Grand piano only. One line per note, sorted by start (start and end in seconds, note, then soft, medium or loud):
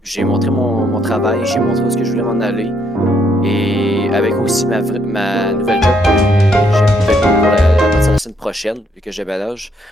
0.18 1.59 G2 soft
0.18 1.59 F3 soft
0.18 1.57 A#3 soft
0.18 1.60 C#4 soft
0.76 1.56 G3 soft
0.76 1.60 C4 soft
1.08 1.18 F4 soft
1.17 1.28 G4 soft
1.24 1.39 A#4 soft
1.33 1.47 C5 soft
1.42 1.53 C#5 soft
1.50 1.62 F5 soft
1.55 2.98 C3 soft
1.55 3.00 G3 soft
1.55 2.15 A#3 soft
1.60 3.01 F4 medium
2.16 3.00 A#3 soft
2.16 3.01 C4 soft
2.16 3.02 G4 soft
2.95 4.39 G2 soft
2.95 4.41 F3 soft
3.03 4.43 A#3 soft
3.03 4.44 C#4 medium
3.72 4.40 G3 soft
3.72 4.44 C4 soft
3.97 4.13 F4 soft
4.08 4.28 G4 soft
4.19 4.36 A#4 soft
4.31 4.48 C5 soft
4.38 5.81 C3 soft
4.38 5.83 G3 soft
4.45 5.32 A#3 soft
4.45 5.86 F4 soft
5.34 5.82 A#3 soft
5.34 5.83 C4 soft
5.34 5.84 G4 soft
5.68 5.82 G5 medium
5.82 6.05 C5 medium
5.82 6.05 D#5 medium
5.82 5.87 G#5 medium
6.04 6.17 G#3 medium
6.04 6.18 C4 soft
6.04 6.18 D#4 medium
6.04 6.18 G4 medium
6.04 6.53 C5 medium
6.04 6.72 D#5 medium
6.04 6.54 G5 loud
6.52 6.74 G#4 medium
6.52 6.74 C5 medium
6.52 6.57 F5 medium
6.73 7.22 G#4 medium
6.73 7.22 C5 medium
6.73 7.10 D#5 medium
7.08 7.23 C#5 medium
7.22 7.43 G#3 medium
7.22 7.44 C4 medium
7.22 7.44 D#4 medium
7.22 7.44 G4 medium
7.22 7.43 G#4 medium
7.22 7.44 C5 medium
7.22 7.45 F5 medium
7.43 7.79 G#4 medium
7.43 7.77 C5 medium
7.43 7.77 D#5 medium
7.78 8.18 D#4 medium
7.78 8.18 G#4 medium
7.78 8.18 C5 loud